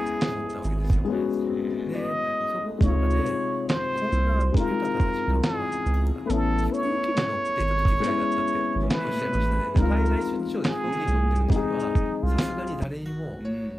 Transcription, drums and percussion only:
0.06 shaker soft
0.21 snare loud
0.21 closed hi-hat medium
0.21 shaker medium
0.49 shaker soft
0.64 shaker medium
0.90 kick medium
0.90 shaker soft
2.81 kick loud
2.81 closed hi-hat medium
2.81 shaker medium
3.10 shaker soft
3.26 shaker medium
3.69 snare loud
3.69 closed hi-hat medium
3.69 shaker medium
3.97 shaker soft
4.12 shaker soft
4.40 shaker soft
4.54 kick medium
4.54 closed hi-hat medium
4.54 shaker medium
4.85 shaker soft
5.00 kick medium
5.00 shaker soft
5.43 snare loud
5.43 closed hi-hat medium
5.43 shaker medium
5.72 shaker soft
5.86 shaker soft
6.30 closed hi-hat medium
6.30 shaker medium
6.58 shaker soft
6.74 shaker medium
7.17 snare loud
7.17 closed hi-hat medium
7.17 shaker medium
7.45 shaker soft
7.60 shaker soft
7.85 kick medium
7.85 shaker soft
8.04 closed hi-hat medium
8.04 shaker medium
8.31 shaker soft
8.47 shaker soft
8.90 snare loud
8.90 closed hi-hat medium
8.90 shaker medium
9.19 shaker soft
9.33 shaker soft
9.76 kick loud
9.76 closed hi-hat medium
9.76 shaker medium
10.06 shaker soft
10.21 shaker medium
10.64 snare loud
10.64 closed hi-hat medium
10.64 shaker medium
10.93 shaker soft
11.08 shaker soft
11.36 shaker soft
11.50 kick medium
11.50 closed hi-hat medium
11.50 shaker medium
11.80 shaker soft
11.95 kick medium
11.95 shaker soft
12.38 snare loud
12.38 closed hi-hat medium
12.38 shaker medium
12.67 shaker soft

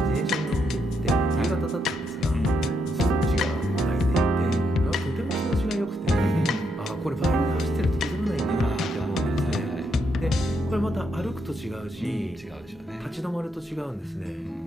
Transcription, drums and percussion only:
0.15 shaker soft
0.29 finger snap medium
0.29 cross-stick loud
0.29 closed hi-hat medium
0.29 shaker medium
0.53 kick medium
0.53 shaker soft
0.70 closed hi-hat medium
0.70 shaker soft
0.91 shaker soft
1.08 kick loud
1.08 closed hi-hat medium
1.08 shaker medium
1.31 shaker soft
1.44 closed hi-hat medium
1.44 shaker soft
1.68 shaker soft
1.85 finger snap medium
1.85 cross-stick loud
1.85 closed hi-hat medium
1.85 shaker medium
2.07 shaker soft
2.23 kick loud
2.23 closed hi-hat medium
2.23 shaker medium
2.45 kick medium
2.45 shaker soft
2.62 closed hi-hat medium
2.62 shaker medium
2.86 shaker soft
3.00 kick medium
3.00 closed hi-hat medium
3.00 shaker soft
3.22 kick medium
3.22 shaker soft
3.38 finger snap medium
3.38 cross-stick loud
3.38 closed hi-hat medium
3.38 shaker medium
3.62 shaker soft
3.78 closed hi-hat medium
3.78 shaker medium
4.00 kick medium
4.00 shaker soft
4.16 kick loud
4.16 closed hi-hat medium
4.52 closed hi-hat soft
4.76 kick medium
4.93 cross-stick medium
4.93 closed hi-hat medium
5.31 open hi-hat soft
5.53 kick medium
5.71 closed hi-hat medium
6.08 kick medium
6.08 closed hi-hat medium
6.46 cross-stick medium
6.46 closed hi-hat medium
6.86 closed hi-hat medium
7.24 kick medium
7.24 closed hi-hat medium
7.60 closed hi-hat medium
7.84 kick medium
8.01 cross-stick medium
8.01 closed hi-hat medium
8.39 closed hi-hat medium
8.60 kick medium
8.79 snare soft
8.79 closed hi-hat medium
9.16 closed hi-hat medium
9.16 high tom medium
9.38 high tom medium
9.53 closed hi-hat medium
9.53 mid tom medium
9.94 closed hi-hat medium
9.94 floor tom medium
10.15 floor tom medium
10.32 kick medium
10.32 open hi-hat medium

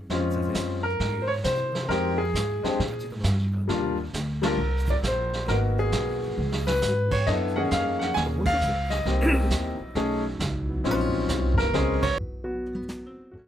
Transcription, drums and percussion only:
0.10 brush sweep soft
0.10 snare soft
0.54 snare medium
0.54 hi-hat pedal medium
1.00 brush sweep soft
1.00 snare soft
1.44 snare medium
1.44 hi-hat pedal soft
1.75 snare soft
1.90 brush sweep soft
1.90 snare soft
2.35 snare medium
2.35 hi-hat pedal medium
2.64 snare soft
2.80 brush sweep soft
2.80 snare soft
3.24 snare medium
3.24 hi-hat pedal medium
3.69 brush sweep soft
3.69 snare soft
4.14 snare medium
4.14 hi-hat pedal medium
4.43 snare medium
4.43 ride medium
4.58 brush sweep soft
4.88 kick soft
5.03 snare medium
5.03 hi-hat pedal medium
5.33 snare soft
5.48 brush sweep soft
5.48 snare soft
5.92 snare medium
5.92 hi-hat pedal soft
6.52 snare soft
6.67 snare medium
6.82 snare medium
6.82 hi-hat pedal medium
7.11 kick medium
7.11 crash medium
7.27 brush sweep soft
7.27 snare soft
7.71 snare medium
7.71 hi-hat pedal soft
8.01 snare soft
8.16 brush sweep soft
8.16 snare soft
8.45 kick medium
8.45 ride medium
8.61 hi-hat pedal soft
8.90 snare soft
9.06 brush sweep soft
9.06 snare soft
9.50 snare medium
9.50 hi-hat pedal medium
9.95 brush sweep soft
9.95 snare soft
10.40 snare medium
10.40 hi-hat pedal soft
10.85 brush sweep soft
10.85 snare soft
11.29 snare medium
11.29 hi-hat pedal medium
11.58 kick soft
11.58 snare soft
11.74 brush sweep soft
11.74 snare soft
12.02 kick medium
12.02 ride medium

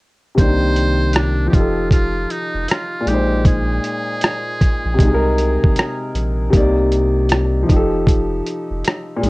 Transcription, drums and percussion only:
0.38 kick medium
0.38 closed hi-hat medium
0.76 closed hi-hat medium
1.13 cross-stick loud
1.13 closed hi-hat medium
1.53 kick medium
1.53 closed hi-hat medium
1.91 kick medium
1.91 closed hi-hat medium
2.31 closed hi-hat medium
2.68 cross-stick loud
2.68 closed hi-hat medium
3.07 closed hi-hat medium
3.45 kick loud
3.45 closed hi-hat medium
3.84 closed hi-hat medium
4.21 cross-stick loud
4.21 closed hi-hat medium
4.61 kick medium
4.61 closed hi-hat medium
4.99 kick medium
4.99 closed hi-hat medium
5.38 closed hi-hat medium
5.64 kick medium
5.76 cross-stick loud
5.76 closed hi-hat medium
6.15 closed hi-hat medium
6.53 kick loud
6.53 closed hi-hat medium
6.92 closed hi-hat medium
7.29 cross-stick loud
7.29 closed hi-hat medium
7.69 kick medium
7.69 closed hi-hat medium
8.07 kick medium
8.07 closed hi-hat medium
8.46 closed hi-hat medium
8.84 cross-stick loud
8.84 closed hi-hat medium
9.23 closed hi-hat medium

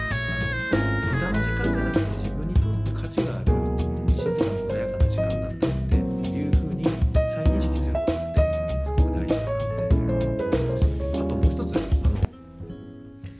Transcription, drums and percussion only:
0.10 closed hi-hat medium
0.10 maracas medium
0.28 high conga medium
0.28 maracas soft
0.41 closed hi-hat medium
0.41 low conga medium
0.41 maracas soft
0.59 closed hi-hat medium
0.59 maracas soft
0.72 snare loud
0.72 closed hi-hat loud
0.72 maracas medium
0.90 maracas soft
1.02 open hi-hat medium
1.02 low conga medium
1.02 maracas medium
1.20 maracas medium
1.33 closed hi-hat medium
1.33 maracas medium
1.51 maracas soft
1.64 closed hi-hat medium
1.64 maracas soft
1.81 high conga medium
1.81 maracas soft
1.94 snare loud
1.94 closed hi-hat medium
1.94 maracas medium
2.12 closed hi-hat soft
2.12 maracas soft
2.24 closed hi-hat medium
2.24 low conga medium
2.24 maracas soft
2.42 maracas soft
2.55 kick loud
2.55 closed hi-hat medium
2.55 maracas medium
2.73 high conga medium
2.73 maracas soft
2.86 closed hi-hat medium
2.86 low conga medium
2.86 maracas soft
3.04 closed hi-hat medium
3.04 maracas soft
3.17 snare loud
3.17 closed hi-hat loud
3.17 maracas medium
3.35 maracas soft
3.46 kick loud
3.46 closed hi-hat medium
3.46 low conga medium
3.46 maracas soft
3.65 maracas medium
3.78 closed hi-hat medium
3.78 maracas medium
3.96 maracas soft
4.08 kick medium
4.08 closed hi-hat medium
4.08 maracas soft
4.26 high conga medium
4.26 maracas medium
4.38 snare loud
4.38 closed hi-hat medium
4.38 maracas medium
4.57 closed hi-hat soft
4.57 maracas soft
4.69 closed hi-hat medium
4.69 low conga medium
4.69 maracas soft
4.87 maracas soft
5.00 kick loud
5.00 closed hi-hat medium
5.00 maracas medium
5.18 high conga medium
5.18 maracas soft
5.30 closed hi-hat medium
5.30 low conga medium
5.30 maracas soft
5.49 maracas medium
5.62 snare loud
5.62 closed hi-hat loud
5.62 maracas medium
5.80 maracas soft
5.91 kick loud
5.91 closed hi-hat medium
5.91 low conga medium
5.91 maracas soft
6.10 maracas medium
6.23 closed hi-hat loud
6.23 maracas medium
6.41 maracas soft
6.53 kick loud
6.53 closed hi-hat medium
6.53 maracas soft
6.71 high conga medium
6.71 maracas soft
6.84 snare loud
6.84 closed hi-hat medium
6.84 maracas medium
7.02 kick medium
7.02 closed hi-hat soft
7.02 maracas soft
7.15 kick medium
7.15 closed hi-hat medium
7.15 low conga medium
7.15 maracas soft
7.32 maracas soft
7.46 kick loud
7.46 closed hi-hat medium
7.46 maracas medium
7.64 high conga medium
7.64 maracas soft
7.76 closed hi-hat medium
7.76 low conga medium
7.76 maracas soft
7.94 maracas medium
8.07 snare loud
8.07 closed hi-hat loud
8.07 maracas medium
8.25 maracas soft
8.36 kick loud
8.36 closed hi-hat medium
8.36 low conga medium
8.36 maracas medium
8.53 closed hi-hat medium
8.53 maracas medium
8.68 closed hi-hat medium
8.68 maracas medium
8.87 maracas soft
8.98 kick loud
8.98 closed hi-hat medium
8.98 maracas soft
9.16 high conga medium
9.16 maracas soft
9.28 snare loud
9.28 closed hi-hat medium
9.28 maracas medium
9.47 maracas soft
9.60 closed hi-hat medium
9.60 low conga medium
9.60 maracas soft
9.78 maracas soft
9.91 kick loud
9.91 closed hi-hat medium
9.91 maracas medium
10.09 high conga medium
10.09 maracas soft
10.21 closed hi-hat medium
10.21 low conga medium
10.21 maracas medium
10.39 closed hi-hat medium
10.39 maracas soft
10.53 snare loud
10.53 closed hi-hat loud
10.53 maracas medium
10.70 maracas soft
10.81 kick loud
10.81 open hi-hat medium
10.81 low conga medium
10.81 maracas soft
11.00 maracas medium
11.13 closed hi-hat medium
11.13 maracas medium
11.31 maracas soft
11.43 kick loud
11.43 closed hi-hat medium
11.43 maracas soft
11.61 high conga medium
11.61 maracas soft
11.73 snare loud
11.73 closed hi-hat medium
11.73 maracas medium
11.91 kick medium
11.91 maracas soft
12.04 kick medium
12.04 closed hi-hat medium
12.04 low conga medium
12.04 maracas soft

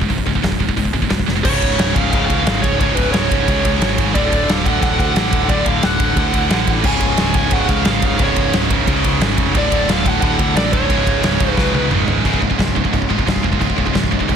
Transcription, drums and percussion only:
0.01 kick medium
0.10 kick medium
0.10 open hi-hat soft
0.18 kick medium
0.27 kick medium
0.35 kick medium
0.44 kick medium
0.44 snare loud
0.44 open hi-hat soft
0.52 kick medium
0.60 kick medium
0.69 kick medium
0.77 kick medium
0.77 open hi-hat medium
0.85 kick medium
0.94 kick medium
1.02 kick medium
1.10 kick medium
1.10 snare loud
1.10 open hi-hat soft
1.19 kick medium
1.28 snare medium
1.45 kick loud
1.45 crash loud
1.62 kick medium
1.62 ride medium
1.79 snare loud
1.79 ride medium
1.96 kick medium
1.96 ride medium
2.13 kick loud
2.13 ride loud
2.30 kick medium
2.30 ride medium
2.47 snare loud
2.47 ride loud
2.64 kick medium
2.64 ride medium
2.80 kick loud
2.80 ride loud
2.97 kick medium
2.97 ride medium
3.14 snare loud
3.14 ride loud
3.31 kick medium
3.31 ride medium
3.48 kick loud
3.48 ride loud
3.65 kick medium
3.65 ride medium
3.82 snare loud
3.82 ride loud
3.98 kick medium
3.98 ride medium
4.15 kick loud
4.15 ride loud
4.32 kick medium
4.32 ride medium
4.49 snare loud
4.49 ride loud
4.66 kick medium
4.66 ride medium
4.82 kick loud
4.82 ride loud
4.99 kick medium
4.99 ride medium
5.16 snare loud
5.16 ride loud
5.33 kick medium
5.33 ride medium
5.49 kick loud
5.49 ride loud
5.66 kick medium
5.66 ride medium
5.83 snare loud
5.83 ride loud
6.00 kick medium
6.00 ride medium
6.17 kick loud
6.17 ride loud
6.34 kick medium
6.34 ride medium
6.50 snare loud
6.50 ride loud
6.67 kick medium
6.67 ride medium
6.84 kick loud
6.84 crash loud
7.00 kick medium
7.00 ride medium
7.17 snare loud
7.17 ride loud
7.34 kick medium
7.34 ride medium
7.51 kick loud
7.51 ride loud
7.69 kick medium
7.69 ride medium
7.85 snare loud
7.85 ride loud
8.02 kick medium
8.02 ride medium
8.19 kick loud
8.19 ride loud
8.36 kick medium
8.36 ride medium
8.53 snare loud
8.53 ride loud
8.70 kick medium
8.70 ride medium
8.87 kick loud
8.87 ride loud
9.04 kick medium
9.04 ride medium
9.21 snare loud
9.21 ride loud
9.38 kick loud
9.38 ride medium
9.55 kick loud
9.55 ride loud
9.72 kick medium
9.72 ride medium
9.89 snare loud
9.89 ride loud
10.06 kick medium
10.06 ride medium
10.22 kick loud
10.22 ride loud
10.39 kick medium
10.39 ride medium
10.57 snare loud
10.57 ride loud
10.73 kick medium
10.73 ride medium
10.90 kick loud
10.90 ride loud
11.07 kick medium
11.07 ride medium
11.23 snare loud
11.23 ride loud
11.40 kick medium
11.40 ride medium
11.57 kick loud
11.57 snare medium
11.75 high tom medium
11.91 mid tom loud
12.08 floor tom loud
12.25 kick medium
12.25 china medium
12.34 kick medium
12.42 kick medium
12.51 kick medium
12.59 kick medium
12.59 snare loud
12.59 china medium
12.68 kick medium
12.76 kick medium
12.85 kick medium
12.93 kick medium
12.93 china medium
13.02 kick medium
13.10 kick medium
13.19 kick medium
13.27 kick medium
13.27 snare loud
13.27 china medium
13.36 kick medium
13.44 kick medium
13.53 kick medium
13.61 kick medium
13.61 china medium
13.70 kick medium
13.78 kick medium
13.87 kick medium
13.95 kick medium
13.95 snare loud
13.95 china medium
14.04 kick medium
14.12 kick medium
14.21 kick medium
14.29 kick medium
14.29 china medium

